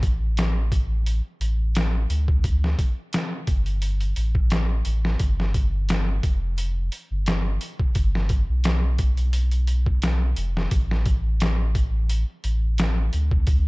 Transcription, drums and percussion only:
0.03 kick medium
0.03 closed hi-hat medium
0.37 snare loud
0.37 closed hi-hat medium
0.72 kick medium
0.72 closed hi-hat medium
1.06 closed hi-hat medium
1.41 closed hi-hat medium
1.75 snare loud
1.75 closed hi-hat medium
2.10 closed hi-hat medium
2.28 kick medium
2.44 kick loud
2.44 closed hi-hat medium
2.64 snare soft
2.79 kick medium
2.79 closed hi-hat medium
3.13 snare loud
3.13 closed hi-hat medium
3.47 kick medium
3.47 closed hi-hat medium
3.66 closed hi-hat soft
3.82 closed hi-hat medium
4.01 closed hi-hat soft
4.16 closed hi-hat medium
4.35 kick medium
4.50 snare loud
4.50 closed hi-hat medium
4.85 closed hi-hat medium
5.05 snare medium
5.19 kick medium
5.19 closed hi-hat medium
5.40 snare soft
5.54 kick medium
5.54 closed hi-hat medium
5.89 snare loud
5.89 closed hi-hat medium
6.23 kick medium
6.23 closed hi-hat medium
6.58 closed hi-hat medium
6.92 closed hi-hat medium
7.26 snare loud
7.26 closed hi-hat medium
7.61 closed hi-hat medium
7.79 kick medium
7.95 kick loud
7.95 closed hi-hat medium
8.15 snare soft
8.29 kick medium
8.29 closed hi-hat medium
8.64 snare loud
8.64 closed hi-hat medium
8.98 kick loud
8.98 closed hi-hat medium
9.17 closed hi-hat soft
9.33 closed hi-hat medium
9.52 closed hi-hat soft
9.67 closed hi-hat medium
9.86 kick medium
10.02 snare loud
10.02 closed hi-hat medium
10.36 closed hi-hat medium
10.57 snare medium
10.71 kick loud
10.71 closed hi-hat medium
10.91 snare soft
11.06 kick medium
11.06 closed hi-hat medium
11.40 snare loud
11.40 closed hi-hat medium
11.75 kick medium
11.75 closed hi-hat medium
12.10 closed hi-hat medium
12.44 closed hi-hat medium
12.78 snare loud
12.78 closed hi-hat medium
13.13 closed hi-hat medium
13.31 kick medium
13.47 kick loud
13.47 closed hi-hat medium

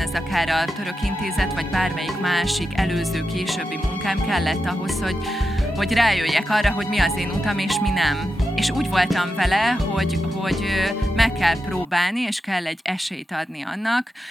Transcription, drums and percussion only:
0.15 closed hi-hat soft
0.32 closed hi-hat medium
0.32 muted conga soft
0.50 closed hi-hat soft
0.68 cross-stick medium
0.68 closed hi-hat medium
0.68 high conga medium
0.85 closed hi-hat soft
1.02 kick medium
1.02 closed hi-hat medium
1.02 muted conga soft
1.20 closed hi-hat soft
1.20 low conga medium
1.38 kick medium
1.38 closed hi-hat medium
1.56 closed hi-hat soft
1.73 closed hi-hat medium
1.73 muted conga medium
1.73 low conga medium
1.90 closed hi-hat soft
2.08 cross-stick loud
2.08 closed hi-hat medium
2.08 high conga medium
2.26 closed hi-hat soft
2.44 closed hi-hat medium
2.60 closed hi-hat medium
2.60 high conga medium
2.78 kick loud
2.78 closed hi-hat medium
2.96 closed hi-hat soft
3.13 closed hi-hat medium
3.13 muted conga medium
3.30 closed hi-hat soft
3.49 cross-stick loud
3.49 closed hi-hat medium
3.49 high conga medium
3.66 closed hi-hat soft
3.83 kick medium
3.83 closed hi-hat medium
3.83 muted conga soft
4.00 closed hi-hat soft
4.00 low conga medium
4.17 kick medium
4.17 closed hi-hat medium
4.17 muted conga soft
4.37 cross-stick soft
4.37 closed hi-hat soft
4.53 closed hi-hat medium
4.53 muted conga medium
4.53 low conga medium
4.71 closed hi-hat soft
4.88 cross-stick medium
4.88 closed hi-hat medium
4.88 high conga medium
5.07 closed hi-hat soft
5.24 cross-stick soft
5.24 closed hi-hat medium
5.41 kick medium
5.41 closed hi-hat soft
5.41 high conga medium
5.58 kick loud
5.58 closed hi-hat medium
5.75 closed hi-hat soft
5.93 closed hi-hat medium
5.93 muted conga medium
6.11 closed hi-hat soft
6.29 cross-stick medium
6.29 closed hi-hat medium
6.29 high conga medium
6.46 closed hi-hat soft
6.63 kick medium
6.63 closed hi-hat medium
6.63 muted conga soft
6.81 closed hi-hat soft
6.81 low conga soft
6.98 kick medium
6.98 closed hi-hat medium
7.17 cross-stick soft
7.17 closed hi-hat soft
7.33 closed hi-hat medium
7.33 muted conga soft
7.33 low conga medium
7.51 closed hi-hat soft
7.69 cross-stick loud
7.69 closed hi-hat medium
7.69 high conga medium
7.87 kick medium
7.87 closed hi-hat soft
8.05 cross-stick soft
8.05 open hi-hat soft
8.22 closed hi-hat soft
8.22 high conga medium
8.40 kick loud
8.40 closed hi-hat medium
8.58 closed hi-hat soft
8.74 closed hi-hat medium
8.74 muted conga soft
8.93 closed hi-hat medium
9.10 snare loud
9.10 high conga medium
9.27 closed hi-hat soft
9.44 kick medium
9.44 closed hi-hat medium
9.44 muted conga soft
9.61 closed hi-hat soft
9.61 low conga medium
9.80 kick medium
9.80 closed hi-hat medium
9.98 closed hi-hat medium
10.15 closed hi-hat medium
10.15 muted conga medium
10.15 low conga medium
10.31 closed hi-hat soft
10.50 snare medium
10.50 high conga medium
10.68 closed hi-hat soft
10.86 snare soft
10.86 closed hi-hat medium
11.02 kick medium
11.02 closed hi-hat soft
11.02 high conga medium
11.20 kick loud
11.20 closed hi-hat medium
11.38 closed hi-hat soft
11.54 closed hi-hat medium
11.54 muted conga medium
11.73 closed hi-hat soft

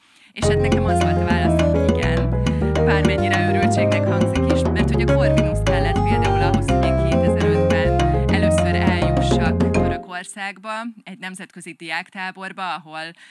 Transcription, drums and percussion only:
0.42 high bongo medium
0.42 high conga soft
0.42 high timbale medium
0.57 high bongo soft
0.57 high conga soft
0.72 high bongo medium
0.72 high conga medium
0.72 high timbale medium
0.72 claves medium
0.87 high conga soft
1.00 high bongo medium
1.00 high conga soft
1.00 high timbale medium
1.00 claves medium
1.16 high bongo soft
1.16 high conga soft
1.30 high bongo soft
1.30 low bongo medium
1.30 high conga medium
1.30 high timbale medium
1.30 low timbale medium
1.45 high bongo soft
1.45 high conga medium
1.59 high bongo medium
1.59 high conga soft
1.59 high timbale medium
1.59 claves medium
1.74 high bongo soft
1.74 high conga soft
1.89 high bongo medium
1.89 high conga medium
1.89 high timbale medium
2.02 high conga soft
2.02 high timbale medium
2.02 claves medium
2.17 high bongo medium
2.17 high conga soft
2.32 high bongo soft
2.32 high conga soft
2.46 high bongo soft
2.46 low bongo medium
2.46 high conga medium
2.46 high timbale medium
2.46 claves medium
2.61 high bongo soft
2.61 high conga medium
2.75 high bongo medium
2.75 high timbale medium
2.90 high bongo soft
2.90 high conga soft
3.05 high bongo medium
3.05 high conga loud
3.05 high timbale medium
3.05 claves medium
3.19 high conga soft
3.33 high bongo medium
3.33 high conga soft
3.33 high timbale medium
3.33 claves medium
3.48 high bongo soft
3.48 high conga soft
3.62 high bongo soft
3.62 low bongo medium
3.62 high conga medium
3.62 high timbale medium
3.62 low timbale medium
3.77 high bongo soft
3.77 high conga medium
3.92 high bongo medium
3.92 high conga soft
3.92 high timbale medium
3.92 claves medium
4.07 high bongo soft
4.07 high conga soft
4.21 high bongo medium
4.21 high conga medium
4.21 high timbale medium
4.36 high conga soft
4.36 high timbale medium
4.36 claves medium
4.50 high bongo medium
4.50 high conga soft
4.50 high timbale medium
4.65 high bongo soft
4.65 high conga soft
4.65 low timbale medium
4.79 high bongo soft
4.79 low bongo medium
4.79 high conga medium
4.79 low timbale medium
4.79 claves medium
4.94 high bongo soft
4.94 high conga medium
4.94 low timbale medium
5.08 high bongo medium
5.08 high timbale medium
5.23 high bongo soft
5.23 high conga soft
5.37 high bongo medium
5.37 high conga medium
5.37 high timbale medium
5.37 claves medium
5.53 high conga soft
5.67 high bongo medium
5.67 high conga soft
5.67 high timbale loud
5.67 claves medium
5.81 high bongo soft
5.81 high conga soft
5.96 high bongo soft
5.96 low bongo medium
5.96 high conga medium
5.96 high timbale medium
6.10 high bongo soft
6.10 high conga medium
6.25 high bongo medium
6.25 high conga soft
6.25 high timbale medium
6.25 claves medium
6.39 high bongo soft
6.39 high conga soft
6.54 high bongo medium
6.54 high conga medium
6.54 high timbale medium
6.68 high conga soft
6.68 high timbale medium
6.68 claves medium
6.83 high bongo medium
6.83 high conga soft
6.98 high bongo soft
6.98 high conga soft
7.12 high bongo soft
7.12 low bongo medium
7.12 high conga medium
7.12 high timbale medium
7.12 low timbale medium
7.12 claves medium
7.27 high bongo soft
7.27 high conga medium
7.40 high bongo medium
7.40 high conga soft
7.40 high timbale medium
7.56 high bongo soft
7.56 high conga soft
7.70 high bongo medium
7.70 high conga medium
7.70 high timbale medium
7.70 claves medium
7.85 high conga soft
7.99 high bongo medium
7.99 high conga soft
7.99 high timbale medium
7.99 claves medium
8.15 high bongo soft
8.15 high conga soft
8.29 high bongo soft
8.29 low bongo medium
8.29 high conga medium
8.29 high timbale medium
8.29 low timbale medium
8.43 high bongo soft
8.43 high conga medium
8.58 high bongo medium
8.58 high conga soft
8.58 high timbale medium
8.58 claves medium
8.73 high bongo soft
8.73 high conga soft
8.87 high bongo medium
8.87 high conga loud
8.87 high timbale medium
9.02 high bongo loud
9.02 high conga soft
9.02 high timbale medium
9.02 claves medium
9.17 low bongo medium
9.17 high conga soft
9.17 high timbale medium
9.31 low bongo medium
9.31 high conga medium
9.31 low timbale medium
9.41 high conga medium
9.45 low bongo medium
9.45 low timbale medium
9.45 claves medium
9.60 low bongo loud
9.60 low conga medium
9.60 low timbale medium
9.74 low bongo medium
9.74 low conga medium
9.74 low timbale medium
9.74 claves loud

